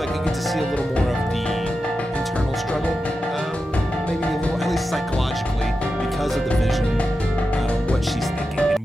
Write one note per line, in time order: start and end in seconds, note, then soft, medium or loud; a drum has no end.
0.00 0.23 C3 medium
0.05 0.22 F2 medium
0.05 0.71 F3 medium
0.05 0.72 D4 medium
0.05 0.24 A4 medium
0.05 0.46 A#4 medium
0.05 0.24 C5 medium
0.05 0.23 D#5 medium
0.05 pandeiro medium
0.05 tamborim medium
0.05 maracas medium
0.05 surdo soft
0.26 0.70 A#1 medium
0.26 0.92 A#2 medium
0.26 0.42 A#4 medium
0.26 0.42 D5 medium
0.26 0.43 F5 medium
0.26 0.43 A5 medium
0.26 pandeiro medium
0.26 tamborim medium
0.26 maracas medium
0.26 surdo medium
0.44 0.75 C5 medium
0.44 0.59 D5 medium
0.44 0.59 F5 medium
0.44 0.60 A5 medium
0.44 pandeiro soft
0.44 tamborim medium
0.44 maracas soft
0.59 0.74 A#4 medium
0.59 0.75 D5 medium
0.59 0.75 F5 medium
0.59 0.75 A5 medium
0.59 pandeiro medium
0.75 0.91 F2 medium
0.75 1.16 A#4 loud
0.75 muted cavaquinho stroke soft
0.75 pandeiro medium
0.75 maracas medium
0.75 surdo soft
0.95 1.39 F2 medium
0.95 1.62 F2 soft
0.95 1.43 F3 medium
0.95 1.43 A3 medium
0.95 1.43 D4 medium
0.95 1.12 A#4 soft
0.95 1.12 D5 medium
0.95 1.12 F5 medium
0.95 1.12 A5 medium
0.95 pandeiro medium
0.95 tamborim medium
0.95 maracas medium
0.95 surdo loud
1.14 1.28 A4 medium
1.14 1.45 D5 medium
1.14 1.44 F5 medium
1.14 1.43 A5 medium
1.14 pandeiro soft
1.14 tamborim medium
1.14 maracas soft
1.29 2.69 A#4 loud
1.29 pandeiro medium
1.44 1.60 A#1 medium
1.44 1.93 F3 medium
1.44 1.93 D4 medium
1.44 1.63 D5 medium
1.44 1.62 F5 medium
1.44 1.62 A5 medium
1.44 pandeiro medium
1.44 tamborim medium
1.44 maracas medium
1.44 surdo soft
1.64 2.09 A#1 medium
1.64 2.31 A#2 medium
1.64 1.81 A#4 soft
1.64 1.81 D5 medium
1.64 1.81 F5 soft
1.64 1.81 A5 soft
1.64 pandeiro medium
1.64 maracas medium
1.64 surdo medium
1.83 1.97 D5 medium
1.83 1.97 F5 medium
1.83 1.97 A5 medium
1.83 pandeiro soft
1.83 tamborim medium
1.83 maracas soft
1.98 2.44 F3 medium
1.98 2.44 D4 medium
1.98 muted cavaquinho stroke soft
1.98 pandeiro medium
1.98 tamborim medium
2.13 2.30 F2 medium
2.13 2.50 D5 medium
2.13 2.49 F5 medium
2.13 2.49 A5 medium
2.13 pandeiro medium
2.13 maracas medium
2.13 surdo soft
2.34 2.78 A#1 loud
2.34 3.01 F2 medium
2.34 pandeiro medium
2.34 maracas medium
2.34 surdo medium
2.53 2.67 D5 medium
2.53 2.68 F5 medium
2.53 2.68 A5 medium
2.53 pandeiro soft
2.53 tamborim medium
2.53 maracas soft
2.68 2.98 F3 medium
2.68 2.98 A3 medium
2.68 2.98 D4 medium
2.68 2.84 G4 medium
2.68 2.84 A#4 medium
2.68 2.84 D5 soft
2.68 2.83 F5 medium
2.68 2.82 A5 medium
2.68 pandeiro medium
2.68 tamborim medium
2.68 maracas medium
2.83 2.99 F2 medium
2.83 3.40 A#4 medium
2.83 3.02 D5 medium
2.83 3.01 F5 medium
2.83 3.01 A5 medium
2.83 pandeiro medium
2.83 tamborim medium
2.83 maracas medium
2.83 surdo soft
3.03 3.47 A#1 medium
3.03 3.70 A#2 medium
3.03 3.49 F3 medium
3.03 3.49 D4 medium
3.03 3.20 A#4 soft
3.03 3.20 D5 medium
3.03 3.20 F5 soft
3.03 3.21 A5 medium
3.03 pandeiro medium
3.03 tamborim medium
3.03 maracas medium
3.03 surdo medium
3.22 3.36 D5 medium
3.22 3.37 F5 medium
3.22 3.37 A5 medium
3.22 pandeiro soft
3.22 tamborim medium
3.22 maracas soft
3.36 3.95 G4 medium
3.36 3.52 A#4 medium
3.36 3.53 D5 medium
3.36 3.53 F5 medium
3.36 3.53 A5 medium
3.36 pandeiro medium
3.36 maracas medium
3.52 3.69 F2 medium
3.52 muted cavaquinho stroke soft
3.52 pandeiro medium
3.52 maracas medium
3.52 surdo soft
3.72 4.17 F2 medium
3.72 4.39 F2 medium
3.72 4.20 F3 medium
3.72 4.20 A3 soft
3.72 4.20 D4 medium
3.72 3.89 A#4 soft
3.72 3.90 D5 medium
3.72 3.90 F5 soft
3.72 3.90 A5 medium
3.72 pandeiro medium
3.72 tamborim medium
3.72 maracas medium
3.72 surdo loud
3.92 4.08 A4 medium
3.92 4.23 D5 medium
3.92 4.22 F5 medium
3.92 4.21 A5 medium
3.92 pandeiro soft
3.92 tamborim medium
3.92 maracas soft
4.07 5.43 A#4 medium
4.07 pandeiro medium
4.07 maracas medium
4.21 4.38 A#1 medium
4.21 4.70 F3 medium
4.21 4.70 D4 medium
4.21 4.41 D5 medium
4.21 4.40 F5 medium
4.21 4.40 A5 medium
4.21 pandeiro medium
4.21 tamborim medium
4.21 maracas medium
4.21 surdo soft
4.41 4.71 A#1 loud
4.41 5.09 A#2 medium
4.41 4.59 A#4 soft
4.41 4.59 D5 soft
4.41 4.59 F5 soft
4.41 4.60 A5 soft
4.41 pandeiro medium
4.41 maracas medium
4.41 surdo medium
4.61 4.76 D5 soft
4.61 4.76 F5 medium
4.61 4.76 A5 medium
4.61 pandeiro soft
4.61 tamborim medium
4.61 maracas soft
4.75 5.07 A#1 medium
4.75 5.21 F3 medium
4.75 5.22 D4 medium
4.75 muted cavaquinho stroke soft
4.75 pandeiro medium
4.75 tamborim medium
4.75 surdo soft
4.92 5.28 D5 medium
4.92 5.27 F5 medium
4.92 5.27 A5 medium
4.92 pandeiro medium
4.92 maracas medium
4.92 surdo soft
5.12 5.43 A1 medium
5.12 5.78 F2 medium
5.12 pandeiro medium
5.12 maracas medium
5.12 surdo loud
5.30 5.44 D5 medium
5.30 5.45 F5 medium
5.30 5.46 A5 medium
5.30 pandeiro soft
5.30 tamborim medium
5.30 maracas soft
5.44 5.77 G1 medium
5.44 5.75 F3 medium
5.44 5.75 A3 medium
5.44 5.75 D4 medium
5.44 5.62 A#4 soft
5.44 5.62 D5 soft
5.44 5.61 F5 soft
5.44 5.60 A5 soft
5.44 pandeiro medium
5.44 tamborim medium
5.44 maracas medium
5.61 5.80 D5 soft
5.61 5.79 F5 medium
5.61 5.78 A5 medium
5.61 pandeiro medium
5.61 tamborim medium
5.61 maracas medium
5.61 surdo soft
5.81 6.40 G1 medium
5.81 6.47 G2 medium
5.81 6.11 F3 soft
5.81 6.11 A#3 medium
5.81 6.11 D4 medium
5.81 6.14 G4 medium
5.81 6.32 G4 loud
5.81 6.14 A#4 medium
5.81 6.15 D5 medium
5.81 6.16 F5 medium
5.81 pandeiro medium
5.81 tamborim medium
5.81 maracas medium
5.81 surdo medium
6.00 pandeiro soft
6.00 tamborim medium
6.00 maracas soft
6.14 6.62 F3 medium
6.14 6.62 A#3 medium
6.14 6.62 D4 medium
6.14 6.29 G4 soft
6.14 6.30 A#4 medium
6.14 6.30 D5 medium
6.14 6.31 F5 soft
6.14 pandeiro medium
6.30 6.41 G4 medium
6.30 6.41 A#4 medium
6.30 6.85 C5 loud
6.30 6.41 D5 medium
6.30 6.42 F5 medium
6.30 pandeiro medium
6.30 maracas medium
6.30 surdo soft
6.50 7.10 G1 loud
6.50 7.17 D3 medium
6.50 pandeiro medium
6.50 tamborim medium
6.50 maracas medium
6.50 surdo loud
6.69 7.15 F3 medium
6.69 7.15 A#3 medium
6.69 7.15 D4 medium
6.69 6.78 G4 medium
6.69 6.78 A#4 medium
6.69 6.78 D5 medium
6.69 6.78 F5 medium
6.69 pandeiro soft
6.69 tamborim medium
6.69 maracas soft
6.83 7.01 G4 medium
6.83 7.21 A#4 medium
6.83 7.01 A#4 medium
6.83 6.99 D5 medium
6.83 6.98 F5 medium
6.83 pandeiro medium
7.00 7.18 A#4 soft
7.00 7.18 D5 soft
7.00 7.17 F5 medium
7.00 pandeiro medium
7.00 tamborim medium
7.00 maracas medium
7.00 surdo soft
7.20 7.79 G1 loud
7.20 7.86 G2 medium
7.20 7.41 F3 medium
7.20 7.41 A#3 medium
7.20 7.41 D4 medium
7.20 7.52 G4 medium
7.20 7.68 A4 medium
7.20 7.53 D5 medium
7.20 7.54 F5 medium
7.20 pandeiro medium
7.20 maracas medium
7.20 surdo soft
7.38 pandeiro soft
7.38 tamborim medium
7.38 maracas soft
7.53 8.00 F3 medium
7.53 8.01 A#3 medium
7.53 8.01 D4 medium
7.53 7.70 G4 soft
7.53 7.69 A#4 soft
7.53 7.68 D5 soft
7.53 7.67 F5 medium
7.53 pandeiro medium
7.53 tamborim medium
7.53 maracas medium
7.68 8.19 A#4 medium
7.68 8.04 A#4 soft
7.68 8.04 D5 soft
7.68 8.04 F5 medium
7.68 pandeiro medium
7.68 maracas medium
7.68 surdo soft
7.88 8.48 D2 medium
7.88 8.55 D3 medium
7.88 pandeiro medium
7.88 maracas medium
7.88 surdo loud
8.07 8.36 F3 medium
8.07 8.36 A#3 medium
8.07 8.37 D4 medium
8.07 8.20 A#4 soft
8.07 8.21 D5 soft
8.07 8.22 F5 medium
8.07 pandeiro soft
8.07 tamborim medium
8.07 maracas soft
8.21 8.38 G4 medium
8.21 8.39 A#4 medium
8.21 8.38 D5 medium
8.21 8.36 F5 medium
8.21 pandeiro medium
8.21 tamborim medium
8.21 maracas medium
8.38 8.77 D#3 medium
8.38 8.77 G#3 medium
8.38 8.77 C4 medium
8.38 8.56 A#4 soft
8.38 8.56 D5 soft
8.38 8.55 F5 soft
8.38 pandeiro medium
8.38 tamborim medium
8.38 maracas medium
8.38 surdo soft
8.57 8.77 F1 medium
8.57 8.77 F2 medium
8.57 8.77 F4 medium
8.57 8.77 G#4 medium
8.57 8.77 C5 medium
8.57 8.77 D5 loud
8.57 pandeiro medium
8.57 tamborim medium
8.57 maracas medium
8.57 surdo medium